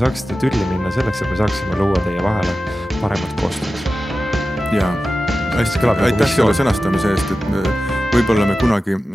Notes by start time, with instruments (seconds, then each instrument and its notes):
0.05 fingered electric bass C2, steel-string acoustic guitar C3 A3 C4 E4, kick, floor tom
0.09 steel-string acoustic guitar C5
0.29 steel-string acoustic guitar A3, trumpet A4, floor tom
0.53 steel-string acoustic guitar E4, kick, snare
0.77 steel-string acoustic guitar E4, trumpet C5
1.00 fingered electric bass C2, steel-string acoustic guitar C3, kick, floor tom
1.24 steel-string acoustic guitar G3, floor tom
1.48 steel-string acoustic guitar G4, trumpet C5, kick, snare
1.72 steel-string acoustic guitar C5, trumpet D5, floor tom
1.95 fingered electric bass F2, steel-string acoustic guitar F3, trumpet C5, kick, floor tom
2.19 steel-string acoustic guitar A3, floor tom
2.43 steel-string acoustic guitar F4, kick, snare
2.67 steel-string acoustic guitar A4, floor tom
2.90 fingered electric bass D2, steel-string acoustic guitar D3 A3 D4 F4, trumpet A4, kick, snare
3.14 steel-string acoustic guitar A3, snare
3.38 steel-string acoustic guitar F4, kick, snare
3.50 snare
3.62 steel-string acoustic guitar A4, snare
3.74 snare
3.85 fingered electric bass D2, twelve-string acoustic guitar D3 A3 D4 F4 C5, steel-string acoustic guitar D3, upright piano C4, trumpet C5, kick, floor tom, crash
4.08 upright piano D4, twelve-string acoustic guitar D4 F4 C5, steel-string acoustic guitar F4, trumpet C5, floor tom
4.33 fingered electric bass D2, twelve-string acoustic guitar D3 A3 D4 F4 C5, steel-string acoustic guitar A3, upright piano F4, kick, snare, floor tom
4.57 upright piano C5, steel-string acoustic guitar C5, trumpet E5, floor tom
4.79 fingered electric bass F2, steel-string acoustic guitar A2, twelve-string acoustic guitar A3 D4 F4 C5, upright piano F4, trumpet D5, kick, floor tom
4.93 fingered electric bass D3
5.04 upright piano D4, twelve-string acoustic guitar D4 F4 C5, steel-string acoustic guitar F4, trumpet F5, floor tom
5.27 fingered electric bass D#2, twelve-string acoustic guitar D3 A3 D4 F4 C5, steel-string acoustic guitar A3, upright piano C4, kick, snare, floor tom
5.50 upright piano D4, twelve-string acoustic guitar F4 C5, steel-string acoustic guitar C5, floor tom
5.75 fingered electric bass E2, twelve-string acoustic guitar E3 G3 D4 E4 B4, steel-string acoustic guitar E3, upright piano G3, trumpet E5, kick, floor tom
5.98 upright piano D4, twelve-string acoustic guitar D4 E4 B4, steel-string acoustic guitar E4, floor tom
6.12 steel-string acoustic guitar G4
6.22 fingered electric bass E2, twelve-string acoustic guitar E3 G3 D4 E4 B4, steel-string acoustic guitar G3, upright piano E4, trumpet E5, kick, snare, floor tom
6.46 upright piano G4, steel-string acoustic guitar B4, trumpet C5, floor tom
6.70 fingered electric bass G2, steel-string acoustic guitar B2, twelve-string acoustic guitar G3 D4 E4 B4, upright piano E4, trumpet D5, kick, floor tom
6.82 fingered electric bass E3
6.94 upright piano D4, twelve-string acoustic guitar D4 E4 B4, steel-string acoustic guitar G4, floor tom
7.17 fingered electric bass D2, twelve-string acoustic guitar E3 G3 D4 E4 B4, upright piano G3, steel-string acoustic guitar G3, kick, snare, floor tom
7.41 upright piano D4, twelve-string acoustic guitar D4 E4 B4, steel-string acoustic guitar B4, floor tom
7.63 felt piano C2 C3 G3 E4 C5, fingered electric bass C2, twelve-string acoustic guitar C3 E3 G3 D4 E4 C5, upright piano C4, trumpet C5, kick, floor tom
7.67 felt piano D5
7.89 twelve-string acoustic guitar G3 D4 E4 C5, upright piano D4, trumpet C5, floor tom, tambourine
8.01 tambourine
8.12 fingered electric bass C2, twelve-string acoustic guitar C3 E3 G3 D4 E4 C5, upright piano E4, kick, snare, floor tom, tambourine
8.36 upright piano C5, trumpet E5, floor tom
8.59 fingered electric bass E2, twelve-string acoustic guitar G3 D4 E4 C5, upright piano E4, trumpet D5, kick, floor tom, tambourine